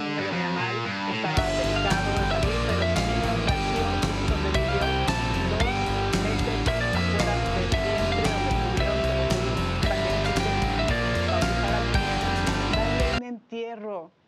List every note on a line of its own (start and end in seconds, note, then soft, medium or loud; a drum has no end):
0.00 0.18 D3 loud
0.19 0.30 G2 loud
0.32 0.57 F2 loud
0.58 0.84 A#2 loud
0.84 1.10 G2 loud
1.11 1.23 A2 loud
1.25 1.37 D#3 medium
1.37 1.60 G1 loud
1.37 2.42 G2 medium
1.37 2.42 D3 loud
1.37 2.43 G3 loud
1.37 1.79 E5 loud
1.37 kick loud
1.37 crash loud
1.37 crash medium
1.63 1.86 G1 loud
1.63 crash medium
1.76 1.90 F5 medium
1.90 2.13 G1 loud
1.90 2.30 G5 loud
1.90 snare loud
1.90 crash medium
2.16 2.39 G1 medium
2.16 kick medium
2.16 crash medium
2.31 2.43 E5 medium
2.43 2.66 A#1 medium
2.43 3.48 A#2 medium
2.43 3.48 F3 loud
2.43 3.49 A#3 loud
2.43 2.82 D5 medium
2.43 kick loud
2.43 crash medium
2.69 2.93 F2 medium
2.69 crash medium
2.82 2.95 E5 medium
2.96 3.19 A#1 loud
2.96 3.33 F5 medium
2.96 snare loud
2.96 crash medium
3.23 3.46 A1 medium
3.23 crash medium
3.47 3.72 G1 loud
3.47 4.52 G2 loud
3.47 4.53 D3 loud
3.47 4.54 G3 loud
3.47 4.58 G5 loud
3.47 kick loud
3.47 crash medium
3.76 3.99 F1 loud
3.76 crash medium
4.02 4.25 G1 medium
4.02 snare loud
4.02 crash medium
4.28 4.51 D2 medium
4.28 kick medium
4.28 crash medium
4.54 4.78 C2 medium
4.54 5.59 C3 medium
4.54 5.59 G3 loud
4.54 5.59 C4 loud
4.54 4.68 E5 loud
4.54 kick loud
4.54 crash medium
4.68 4.81 F5 medium
4.80 5.04 C2 medium
4.80 5.08 G5 loud
4.80 crash medium
5.07 5.30 A#1 loud
5.07 5.45 A5 loud
5.07 snare loud
5.07 crash medium
5.33 5.56 F1 medium
5.33 crash medium
5.60 5.83 G1 loud
5.60 6.64 G2 loud
5.60 6.65 D3 loud
5.60 6.66 G3 loud
5.60 6.37 G5 loud
5.60 kick loud
5.60 crash medium
5.86 6.10 G1 medium
5.86 crash medium
6.13 6.36 G1 loud
6.13 snare loud
6.13 crash medium
6.37 6.62 A1 medium
6.37 6.70 F5 loud
6.37 kick medium
6.37 crash medium
6.66 6.89 A#1 medium
6.66 7.70 A#2 medium
6.66 7.71 F3 loud
6.66 7.71 A#3 medium
6.66 6.80 E5 loud
6.66 kick loud
6.66 crash medium
6.81 6.95 D5 medium
6.93 7.16 F2 medium
6.93 7.20 E5 medium
6.93 crash medium
7.19 7.42 A#1 loud
7.19 7.57 F5 medium
7.19 snare loud
7.19 crash medium
7.45 7.68 F1 medium
7.45 crash medium
7.72 7.95 G1 loud
7.72 8.76 G2 loud
7.72 8.76 D3 loud
7.72 8.76 G3 loud
7.72 8.12 E5 medium
7.72 kick loud
7.72 crash medium
7.98 8.21 F1 loud
7.98 crash medium
8.12 8.25 F5 medium
8.24 8.47 G1 medium
8.24 8.80 G5 loud
8.24 snare loud
8.24 crash medium
8.51 8.74 A#1 loud
8.51 kick medium
8.51 crash medium
8.76 9.00 C2 medium
8.76 9.81 C3 medium
8.76 9.82 G3 loud
8.76 9.82 C4 medium
8.76 kick loud
8.76 crash medium
8.80 9.54 E5 medium
9.03 9.26 C2 medium
9.03 crash medium
9.29 9.53 A#1 loud
9.29 snare loud
9.29 crash medium
9.56 9.79 F1 medium
9.56 crash medium
9.82 10.06 G1 loud
9.82 10.87 G2 loud
9.82 10.87 D3 loud
9.82 10.88 G3 loud
9.82 kick loud
9.82 crash medium
9.86 10.22 E5 medium
10.09 10.32 G1 loud
10.09 crash medium
10.24 10.38 F5 medium
10.24 snare soft
10.35 10.58 G1 loud
10.35 snare loud
10.35 crash medium
10.40 10.79 G5 loud
10.62 10.85 A1 medium
10.62 kick medium
10.62 crash medium
10.79 10.90 E5 medium
10.87 11.11 A#1 loud
10.87 11.92 A#2 loud
10.87 11.93 F3 medium
10.87 11.93 A#3 loud
10.87 11.27 D5 medium
10.87 kick loud
10.87 crash medium
11.15 11.38 F2 medium
11.15 crash medium
11.28 11.42 E5 medium
11.41 11.64 A#1 medium
11.41 11.81 F5 medium
11.41 snare loud
11.41 crash medium
11.68 11.91 A#1 medium
11.68 crash medium
11.93 12.17 G1 loud
11.93 12.98 G2 loud
11.93 12.98 D3 loud
11.93 12.99 G3 loud
11.93 12.70 G5 loud
11.93 kick loud
11.93 crash medium
12.21 12.44 F1 medium
12.21 crash medium
12.35 snare soft
12.46 12.70 G1 loud
12.46 snare loud
12.46 crash medium
12.73 12.96 G1 medium
12.73 13.13 E5 loud
12.73 kick medium
12.73 crash medium
12.99 13.18 C2 loud
12.99 13.18 C3 medium
12.99 13.18 G3 medium
12.99 13.18 C4 loud
12.99 kick loud
12.99 crash medium
13.13 13.18 F5 medium